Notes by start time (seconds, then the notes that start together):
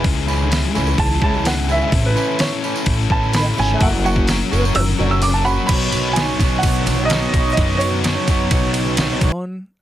Already playing: G#2 E3 E4
0.03 C#2 C#3 G#3 C#4 E4 G#4, kick, open hi-hat, tambourine
0.27 E3 G#3 C#4 E4 G#4, tambourine
0.51 G#3 C#4 E4 G#4, snare, open hi-hat, tambourine
0.63 tambourine
0.75 C#2 E3 G#3 C#4 E4 G#4, tambourine
0.87 tambourine
0.98 C#2 G#3 C#4 E4 G#4 A5, kick, open hi-hat
1.11 tambourine
1.21 C#2 E3 G#3 C#4 E4 G#4 A5, kick
1.34 tambourine
1.45 G#3 C#4 E4 G#4 F#5, snare, open hi-hat, tambourine
1.68 E3 G#3 C#4 E4 G#4 E5, tambourine
1.81 E5, tambourine
1.92 A1 C#3 C#4 E4 A4, kick, open hi-hat, tambourine
2.06 B4
2.15 E3 A3 C#4 E4 A4, tambourine
2.39 C#4 E4 A4 C#5, snare, open hi-hat, tambourine
2.53 tambourine
2.63 E3 A3 C#4 E4 A4, tambourine
2.76 tambourine
2.86 A1 C#4 E4 A4, kick, open hi-hat
3.00 tambourine
3.10 A1 E3 A3 C#4 E4 A4 A5, kick
3.23 tambourine
3.33 C#4 E4 A4 B5, snare, open hi-hat, tambourine
3.46 tambourine
3.58 G#1 E3 A3 C#4 E4 A4 G#5, tambourine
3.70 tambourine
3.80 F#1 A#2 F#3 C#4 F#4 A#4 F#5, kick, open hi-hat, tambourine
3.95 tambourine
4.04 F#3 A#3 C#4 F#4 A#4 F#5, tambourine
4.16 kick
4.27 F#3 C#4 F#4 A#4, snare, open hi-hat, tambourine
4.42 tambourine
4.51 F#1 F#3 A#3 C#4 F#4 A#4, tambourine
4.65 tambourine
4.75 F#1 F#3 C#4 F#4 A#4 E6, open hi-hat
4.89 tambourine
4.98 F#1 F#3 A#3 C#4 F#4 A#4, tambourine
5.11 E6, tambourine
5.22 F#3 C#4 F#4 A#4 D6, open hi-hat, tambourine
5.34 A5, tambourine
5.45 F#3 A#3 C#4 F#4 A#4 F#5 B5, tambourine
5.66 B1 C#3 F#3 B3 D#4 F#4 B5, kick, crash, ride
5.71 C#5
5.82 tambourine
5.92 B1, ride, tambourine
6.06 tambourine
6.13 F#3 B3 D#4 G#5, ride, tambourine
6.17 F#4 C#5, snare
6.39 B1 F#3 B3 D#4 F#4 C#5, kick, ride, tambourine
6.59 F#3 F#5
6.63 B2 B3 D#4 F#4 C#5, kick, ride, tambourine
6.75 tambourine
6.86 B1, ride, tambourine
6.98 tambourine
7.05 D#5
7.10 F#3 B3 D#4 F#4 C#5, snare, ride, tambourine
7.22 tambourine
7.33 B1 F#3 B3 D#4 F#4 C#5, kick, ride, tambourine
7.45 tambourine
7.53 D#5
7.57 F#2 F#3 B3 D#4 F#4 C#5, kick, ride
7.68 tambourine
7.78 C#5, ride, tambourine
7.92 tambourine
8.04 F#3 B3 D#4 F#4 C#5, snare, ride, tambourine
8.27 F#2 F#3 B3 D#4 F#4 C#5, kick, ride, tambourine
8.51 B1 F#3 B3 D#4 F#4 C#5, kick, ride, tambourine
8.63 tambourine
8.74 ride, tambourine
8.86 tambourine
8.97 F#3 B3 D#4 F#4 C#5, snare, ride, tambourine
9.11 tambourine
9.21 B1 F#3 B3 D#4 F#4 C#5, kick, ride, tambourine